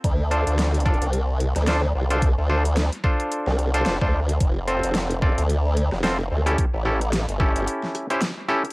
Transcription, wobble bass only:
X:1
M:4/4
L:1/16
Q:"Swing 16ths" 1/4=110
K:F
V:1 name="Wobble bass" clef=bass
D,,3 D,,4 C,,4 D,,3 C,,2- | C,, D,,4 z4 C,,3 F,,, D,,3 | F,,,3 F,,,4 D,,4 F,,,3 D,,2 | z A,,,4 G,,,2 G,,, z8 |]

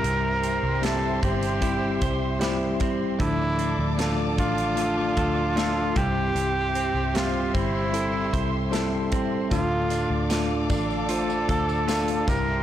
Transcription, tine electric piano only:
X:1
M:4/4
L:1/8
Q:1/4=76
K:Dm
V:1 name="Tine electric piano"
[G,CEG]2 [G,CEG]2 [G,CEG]2 [G,CEG]2 | [F,A,DA]2 [A,DFA]2 [A,DFA]2 [A,DFA] [G,CEG]- | [G,CEG]2 [G,CGe]2 [G,CEA]2 [G,CEA]2 | [A,DFA]2 [A,DFA]2 [A,DFc]2 [A,DFA] [G,CEG] |]
V:2 name="Tine electric piano" clef=bass
G,,2 z6 | A,,3 z4 G,,- | G,,2 z6 | A,,3 z4 G,, |]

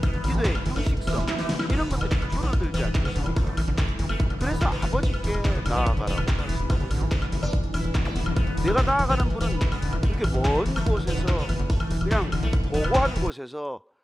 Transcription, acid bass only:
X:1
M:4/4
L:1/16
Q:1/4=144
K:Ephr
V:1 name="Acid bass" clef=bass
E, D, D, B, F D, E, D, z2 E, z E z D, E | E, D, D, F, F D, E, D, z2 E, z E, D, D, F, | F D, E, D, z2 E, z E, D, D, F, F D, E, D, | z2 E, z E, D, D, F, F D, E, D, z2 E, z |
E, D, D, F, F D, E, D, z2 E, z B, z B, F, | E, D, D, F, F D, E, D, z E, E, z E, D, D, F, | F D, E, D, z E, E, z E, D, D, F, F D, E, D, | z E, E, z E, D, D, F, F D, E, D, z E, E, z |]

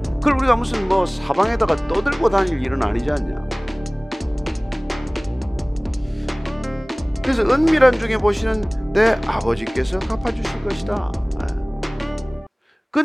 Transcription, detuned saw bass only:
X:1
M:4/4
L:1/8
Q:1/4=173
K:Cmix
V:1 name="Detuned saw bass" clef=bass
D,,,6- D,,, z | D,,,4 D,,, G,,,3 | D,,,6- D,,, z | D,,,6 C,,2 |
D,,,6- D,,, z | D,,,4 D,,, G,,,3 | D,,,6- D,,, z | D,,,6 A,,,2 |
D,,,6- D,,, z |]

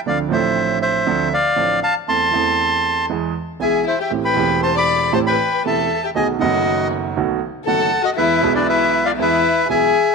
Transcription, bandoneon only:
X:1
M:4/4
L:1/16
Q:1/4=118
K:Am
V:1 name="Bandoneon"
[df]2 [ce]4 [ce]4 [df]4 [fa]2 | [ac']8 z4 [e^g]2 [ce] [e=g]- | [eg] [gb]3 [ac'] [bd']3 [ac'] [gb]3 [ea]3 [eg] | [^d^g]2 [d^f]4 z6 [fa]3 [df] |
[Be]3 [Bd] [Be]3 [df] [Be]4 [e^g]4 |]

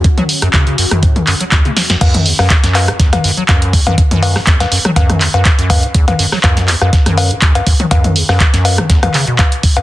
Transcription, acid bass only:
X:1
M:4/4
L:1/16
Q:"Swing 16ths" 1/4=122
K:F#m
V:1 name="Acid bass" clef=bass
F,, F, z F,, C, C, F,, F,, A,, E,, F,, F, E,, C, z F,, | F,,2 E,, F,, z F,,2 A,, E,, F,, F,, F, F,,2 E,, F,, | F,, F,,2 A,, E,, F,, F,, F, F,,2 E,, F,, F,, F,,2 A,, | E,, F,, F,, F, F,,2 E,, F,, z F,,2 A,, E,, F,, F,, F, |
F,,2 E,, F,, z F,,2 A,, E,, F,, C, B,, F,, z2 F,, |]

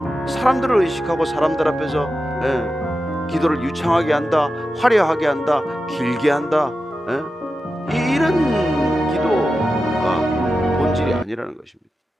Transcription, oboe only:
X:1
M:4/4
L:1/8
Q:1/4=64
K:Bbm
V:1 name="Oboe"
d2 a2 g2 f e | d2 B3 f e2 | [K:Ebm] g8 |]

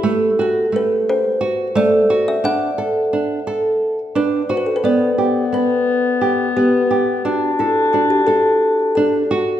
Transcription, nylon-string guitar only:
X:1
M:7/8
L:1/8
Q:1/4=87
K:Dmix
V:1 name="Nylon-string guitar"
A, F A,2 F A, F | D A D A2 D F | B, G B,2 G B, G | D A D A2 D F |]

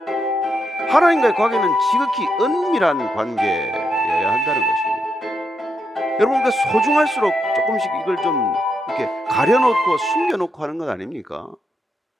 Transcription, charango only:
X:1
M:2/4
L:1/16
Q:1/4=81
K:Am
V:1 name="Charango"
[EGceg]2 [Eceg] [Ecg] [EGceg]2 [Eceg] [Ecg] | [GBdgb]2 [Bdgb] [Bdb] [GBdgb]2 [Bdgb] [Bdb] | [EAcea]2 [EAea] [EAa] [EAcea]2 [EAea] [EAa] | [EAcea]2 [EAea] [EAa] [EAcea]2 [EAea] [EAa] |
[EGceg]2 [Eceg] [Ecg] [EGceg]2 [Eceg] [Ecg] | [GBdgb]2 [Bdgb] [Bdb] [GBdgb]2 [Bdgb] [Bdb] | [EAcea]2 [EAea] [EAa] [EAcea]2 [EAea] [EAa] |]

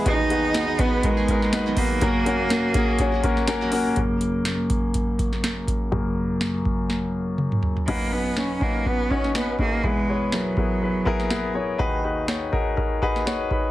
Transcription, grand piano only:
X:1
M:4/4
L:1/8
Q:"Swing 16ths" 1/4=123
K:F#mix
V:1 name="Grand piano"
[B,DFG] [B,DFG] [B,DFB] [B,DFB] [B,DFA] [B,DFA] [B,DFB] [B,DFB] | [A,CFA] [A,CFc] [A,CFA] [A,CFG] [A,CFc] [A,CFA] [A,CFA] [A,CFA] | z8 | z8 |
[CDFB] [CDFB] [CDFB] [CDFB] [CDFB] [CDFc] [CDFB] [CDFG] | [B,EGB] [B,EGc] [B,EGA] [B,EGA] [B,EGB] [B,EGA] [B,EGA] [B,EGc] | [DFGB] [DFGB] [DFGc] [DFGA] [DFGA] [DFGB] [DFGc] [DFGB] |]
V:2 name="Grand piano" clef=bass
[D,,D,]8 | [F,,C,]8 | [F,,C,A,] z6 z | [F,,C,A,]8 |
[B,,,F,,]8 | [E,,B,,]8 | [D,,D,]8 |]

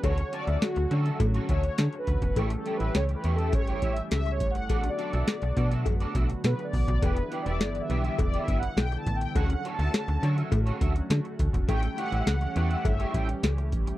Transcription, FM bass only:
X:1
M:4/4
L:1/16
Q:1/4=103
K:D
V:1 name="FM bass" clef=bass
D,,2 z D,, z D,, D,2 A,,2 D,,2 D, z D,, E,,, | A,,,2 z A,,, C,,2 E,,2 G,,,2 A,,,2 C,,2 F,,,2 | B,,,2 z B,,, z B,,, B,,2 F,,2 B,,,2 B,, z B,,, B,,, | E,,,2 z E,,, G,,,2 B,,,2 E,,,2 G,,,2 B,,,2 A,,,2 |
D,,2 z D,, z D,, D,2 A,,2 D,,2 D, z D,, E,,, | A,,,2 z A,,, C,,2 E,,2 G,,,2 A,,,2 C,,2 F,,,2 |]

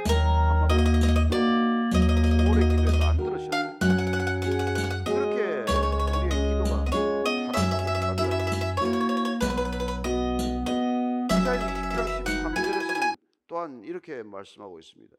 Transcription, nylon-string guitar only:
X:1
M:3/4
L:1/8
Q:"Swing" 1/4=96
K:Ebm
V:1 name="Nylon-string guitar"
E,2 [EGB]2 [EGB]2 | G,2 [EGB]2 [E,GB]2 | [K:F#] F,2 [CFG]2 [CFG]2 | C,2 [CEG]2 [CEG]2 |
F,2 [=EFA]2 [EFA]2 | B,2 [FBd]2 [FBd]2 | F,2 [=E,FA]2 [=EFA]2 |]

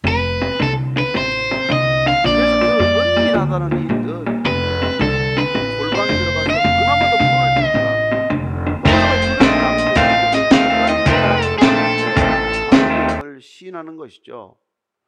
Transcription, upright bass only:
X:1
M:4/4
L:1/8
Q:"Swing" 1/4=109
K:Fmix
V:1 name="Upright bass" clef=bass
F,,,2 C,,2 A,,,2 C,,2 | B,,,2 F,,2 D,,2 B,,,2 | F,,,2 C,,2 A,,,2 F,,,2 | F,,,2 C,,2 A,,,2 F,,,2 |
F,,,2 B,,,2 A,,,2 E,,2 | F,,,2 B,,,2 A,,,2 E,,2 |]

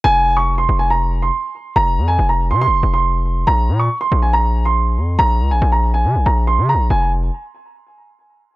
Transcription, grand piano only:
X:1
M:4/4
L:1/16
Q:1/4=140
K:Fm
V:1 name="Grand piano"
a3 d'2 c'2 a b3 c'4- c' | b3 a2 b2 c' c'3 c'4- c' | b3 d'2 c'2 a b3 c'4- c' | b3 a2 b2 a3 b2 c'2 b2 |
a2 z12 z2 |]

